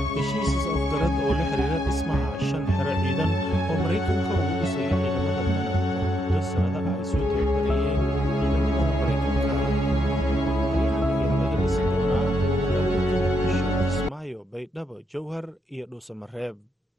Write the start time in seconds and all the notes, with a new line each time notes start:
Already playing: G#3 C#4 G#4 C#5 E5 C#6
0.18 C#3 G#3 B5
0.45 C#2 C#3 C#6
0.74 C#2 G#4 G#5
1.01 C#2 C#3 E3 G#5
1.29 C#2 C#3
1.57 C#2 C#3 C#4 F#5
1.85 C#2 C#3 C#4
2.13 C#2 C#3
2.41 C#3 G#3
2.68 F#2 F#3 C#4 A4 C#5 A5
2.96 F#2
3.24 F#2 A3
3.52 F#2 F#3 G#5
3.79 F#2 F#4 F#5
4.07 F#2 F#4
4.34 F#2 F#3
4.62 F#2 F#3 C#4 E5
4.90 F#2 F#3 C#5 F#5 C#6
5.18 F#2
5.46 F#2 A3
5.74 F#2 F#3
6.01 F#2 F#4
6.29 F#2 F#4
6.57 F#2 F#3
6.85 F#2 F#3 C#4
7.13 C#2 C#3 C#4 G#4 C#5 G#5, taiko
7.41 C#2
7.68 C#2 E3 E5 E6
7.96 C#2 C#3 F#4
8.24 C#2 C#4 E4
8.52 C#2 C#4
8.80 C#2 C#3
9.07 C#3 G#3 D4
9.35 C#2 C#3 C#4
9.63 C#2
9.91 C#2 E3 E4
10.19 C#2 C#3
10.46 C#2 C#4 B5
10.74 C#2 C#4
11.02 C#2 C#3 E5 E6
11.30 C#3 G#3
11.57 F#1 F#2 C#3 F#3 C#4 A4 C#5 F#5, taiko
11.85 F#2
12.13 F#2 A3
12.41 F#2 F#3 G#4
12.69 F#2 F#4
12.97 F#2 F#4
13.25 F#2 F#3
13.52 F#3 C#4 D4 F#6
13.80 F#2 F#3 C#4